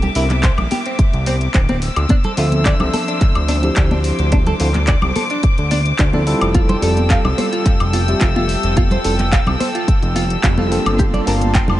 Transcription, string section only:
Already playing: A#3 E5 D6
1.82 C5 E6
4.05 D6
6.55 A4 G5 E6
10.99 A#3 F5 A5 C6

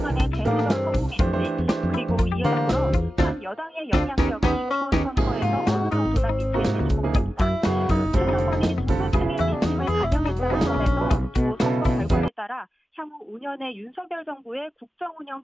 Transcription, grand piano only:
Already playing: E3 D4 G4 A4 A#4
0.45 E3 D4 G4 A4 A#4
1.20 E3 A3 D4 G4 C5
1.33 E3 A3 D4 G4 C5
1.68 E3 A3 D4 G4 C5
2.44 E3 A3 D4 G4 C5
3.18 C4 D4 F4
3.93 C4 D4 F4
4.18 B3 C#4 D#4
4.43 B3 C#4 D#4
4.92 B3 C#4 D#4
5.17 C3 F3 A#3 D#4 G#4
6.55 C3 A#3 D#4 F4 F#4
7.03 C3 F3 A#3 D#4 G#4
7.64 C#3 F#3 B3 E4 G#4
8.13 D3 G3 C4 F4 A4
8.27 D3 G3 C4 F4 A4
8.89 D3 G3 C4 F4 A4
9.13 C#3 F#3 B3 E4 G#4
10.51 C#3 F#3 B3 E4 G#4
11.01 C#3 F#3 B3 E4 B4
11.61 C#3 F#3 B3 E4 A4
12.11 C#3 F#3 B3 E4 G#4
12.24 C#3 F#3 B3 G#4

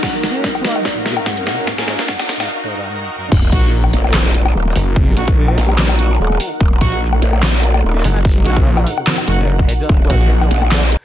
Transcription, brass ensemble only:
3.52 A#3 D#4 F#4
5.17 A#3 D#4 F#4
5.99 A#3 D#4 F#4
6.81 A#3 D#4 F#4
8.45 A#3 D#4 F#4
9.28 A#3 D#4 F#4
10.10 A#3 D#4 F#4

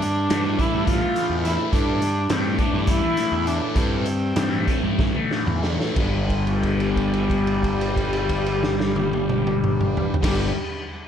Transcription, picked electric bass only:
Already playing: G2
0.31 G2
0.73 G2
1.30 E2
1.73 G2
2.30 G2
2.73 G2
3.32 E2
3.75 G2
4.36 G2
4.83 G2
5.47 E2
5.97 G1
10.23 G1

